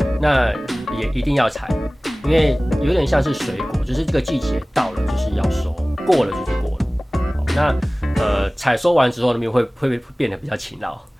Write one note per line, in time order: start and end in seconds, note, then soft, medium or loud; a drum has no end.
0.00 0.29 B1 loud
0.00 0.17 A3 medium
0.00 0.23 B3 medium
0.00 0.17 C#4 medium
0.00 0.20 D#4 medium
0.00 0.17 D#4 loud
0.00 0.20 A4 medium
0.00 0.19 C#5 loud
0.00 kick loud
0.00 closed hi-hat loud
0.20 muted clean electric guitar stroke soft
0.34 0.52 B1 loud
0.34 0.51 B2 medium
0.34 0.51 F#3 medium
0.34 muted clean electric guitar stroke soft
0.34 closed hi-hat medium
0.55 0.66 A3 medium
0.55 0.68 B3 medium
0.55 0.66 C#4 medium
0.55 0.66 D#4 medium
0.55 0.67 D#4 medium
0.55 0.68 A4 medium
0.55 0.68 D#5 medium
0.68 0.85 B2 medium
0.68 0.85 F#3 medium
0.68 muted clean electric guitar stroke medium
0.68 snare medium
0.68 clap medium
0.68 closed hi-hat medium
0.68 tambourine loud
0.87 0.95 F#1 soft
0.87 1.00 A3 medium
0.87 1.00 B3 medium
0.87 1.00 C#4 medium
0.87 1.01 D#4 medium
0.87 1.00 D#4 medium
0.87 1.01 A4 medium
0.87 1.02 C#5 medium
1.01 1.31 F#1 medium
1.01 1.11 C#4 soft
1.01 1.11 D#4 soft
1.01 muted clean electric guitar stroke soft
1.01 closed hi-hat medium
1.23 muted clean electric guitar stroke soft
1.36 closed hi-hat medium
1.55 1.63 A1 soft
1.55 muted clean electric guitar stroke medium
1.69 1.88 A1 medium
1.69 1.86 A3 loud
1.69 1.92 B3 medium
1.69 1.86 C#4 medium
1.69 1.90 D#4 medium
1.69 1.87 D#4 loud
1.69 1.90 A4 medium
1.69 1.90 D#5 medium
1.69 kick medium
1.69 closed hi-hat medium
1.91 muted clean electric guitar stroke medium
2.04 muted clean electric guitar stroke medium
2.04 snare loud
2.04 clap loud
2.04 closed hi-hat medium
2.04 tambourine loud
2.24 2.37 B1 medium
2.24 2.35 A3 medium
2.24 2.36 C#4 medium
2.24 2.36 D#4 medium
2.24 muted clean electric guitar stroke medium
2.24 closed hi-hat medium
2.37 2.56 A1 loud
2.37 2.61 B3 medium
2.37 2.58 D#4 medium
2.37 2.57 A4 medium
2.37 2.58 D#5 medium
2.37 kick medium
2.37 open hi-hat medium
2.58 2.70 A#1 medium
2.58 2.70 B2 medium
2.58 2.70 F#3 medium
2.58 muted clean electric guitar stroke soft
2.71 3.01 B1 loud
2.71 2.88 A3 medium
2.71 2.94 B3 medium
2.71 2.88 C#4 medium
2.71 2.91 D#4 medium
2.71 2.89 D#4 loud
2.71 2.91 A4 medium
2.71 2.90 C#5 medium
2.71 kick loud
2.71 closed hi-hat loud
2.91 muted clean electric guitar stroke soft
3.05 3.23 B1 loud
3.05 3.22 B2 medium
3.05 3.23 F#3 medium
3.05 muted clean electric guitar stroke soft
3.05 closed hi-hat medium
3.26 3.37 A3 medium
3.26 3.38 B3 soft
3.26 3.37 C#4 medium
3.26 3.38 D#4 medium
3.26 3.37 D#4 medium
3.26 3.38 A4 soft
3.26 3.39 D#5 medium
3.39 3.56 B2 medium
3.39 3.56 F#3 medium
3.39 muted clean electric guitar stroke soft
3.39 snare loud
3.39 clap medium
3.39 closed hi-hat medium
3.39 tambourine loud
3.60 3.66 F#1 medium
3.60 3.71 A3 medium
3.60 3.73 B3 medium
3.60 3.71 C#4 medium
3.60 3.71 D#4 medium
3.60 3.73 D#4 medium
3.60 3.74 A4 medium
3.60 3.74 C#5 medium
3.74 4.03 F#1 medium
3.74 3.82 C#4 soft
3.74 3.82 D#4 medium
3.74 kick medium
3.74 closed hi-hat medium
3.95 muted clean electric guitar stroke soft
4.08 muted clean electric guitar stroke soft
4.08 kick medium
4.08 closed hi-hat medium
4.28 4.35 A1 soft
4.28 4.41 B3 medium
4.28 4.41 D#4 medium
4.28 4.42 A4 medium
4.28 4.42 C#5 medium
4.42 4.59 A1 medium
4.42 4.58 A3 medium
4.42 4.58 C#4 medium
4.42 4.58 D#4 loud
4.42 closed hi-hat medium
4.62 muted clean electric guitar stroke medium
4.76 muted clean electric guitar stroke soft
4.76 snare loud
4.76 clap loud
4.76 closed hi-hat loud
4.76 tambourine medium
4.96 5.08 B1 loud
4.96 5.07 A3 medium
4.96 5.07 C#4 medium
4.96 5.07 D#4 medium
4.96 muted clean electric guitar stroke soft
4.96 closed hi-hat soft
5.08 5.28 C2 loud
5.08 5.32 B3 medium
5.08 5.29 D#4 medium
5.08 5.29 A4 medium
5.08 5.29 D#5 medium
5.08 open hi-hat medium
5.29 5.42 C#2 medium
5.29 5.41 B2 medium
5.29 5.41 F#3 medium
5.29 muted clean electric guitar stroke soft
5.43 5.73 D2 loud
5.43 5.60 F#3 loud
5.43 5.67 A3 medium
5.43 5.61 C4 medium
5.43 5.63 E4 medium
5.43 5.61 E4 medium
5.43 5.63 F#4 medium
5.43 5.63 C5 medium
5.43 kick loud
5.43 closed hi-hat loud
5.64 muted clean electric guitar stroke soft
5.77 5.95 D2 medium
5.77 5.95 D3 medium
5.77 muted clean electric guitar stroke soft
5.77 closed hi-hat medium
5.98 6.10 F#3 medium
5.98 6.10 A3 soft
5.98 6.10 C4 medium
5.98 6.11 E4 medium
5.98 6.10 E4 medium
5.98 6.11 F#4 medium
5.98 6.11 D5 medium
6.11 6.29 D3 medium
6.11 muted clean electric guitar stroke soft
6.11 snare loud
6.11 clap medium
6.11 closed hi-hat medium
6.11 tambourine loud
6.32 6.38 A1 soft
6.32 6.44 F#3 medium
6.32 6.45 A3 medium
6.32 6.44 C4 medium
6.32 6.45 E4 medium
6.32 6.44 E4 medium
6.32 6.45 F#4 medium
6.32 6.45 C5 medium
6.46 6.75 A1 medium
6.46 6.59 A3 loud
6.46 6.59 C4 loud
6.46 6.55 C4 soft
6.46 6.55 E4 soft
6.46 6.59 F#4 medium
6.46 6.59 C5 loud
6.46 closed hi-hat medium
6.65 muted clean electric guitar stroke medium
6.65 closed hi-hat soft
6.80 6.97 B1 loud
6.80 kick medium
6.80 closed hi-hat medium
7.00 muted clean electric guitar stroke soft
7.13 7.31 C2 medium
7.13 7.31 F#3 loud
7.13 7.37 A3 medium
7.13 7.31 C4 medium
7.13 7.34 E4 medium
7.13 7.31 E4 medium
7.13 7.34 F#4 medium
7.13 7.34 D5 loud
7.13 kick medium
7.13 closed hi-hat medium
7.34 7.46 D2 medium
7.34 muted clean electric guitar stroke soft
7.47 7.65 E2 medium
7.47 7.71 A3 medium
7.47 7.71 E4 medium
7.47 7.71 F#4 loud
7.47 7.71 C5 loud
7.47 snare loud
7.47 clap medium
7.47 closed hi-hat loud
7.47 tambourine medium
7.68 7.80 C2 loud
7.68 7.79 F#3 medium
7.68 7.80 C4 medium
7.68 7.80 E4 medium
7.68 closed hi-hat soft
7.82 muted clean electric guitar stroke soft
7.82 kick medium
7.82 open hi-hat medium
8.02 8.14 D2 medium
8.02 8.14 D3 medium
8.02 8.14 A3 medium
8.02 8.15 E4 medium
8.02 8.15 F#4 medium
8.02 8.16 C5 medium
8.15 8.48 B1 loud
8.15 8.39 A3 loud
8.15 8.39 A3 medium
8.15 8.43 A3 medium
8.15 8.39 C#4 loud
8.15 8.43 C#4 medium
8.15 8.39 D#4 medium
8.15 8.43 D#4 medium
8.15 8.39 F#4 medium
8.15 8.39 C#5 loud
8.15 8.40 C#5 loud
8.15 kick loud
8.15 crash loud
8.15 tambourine medium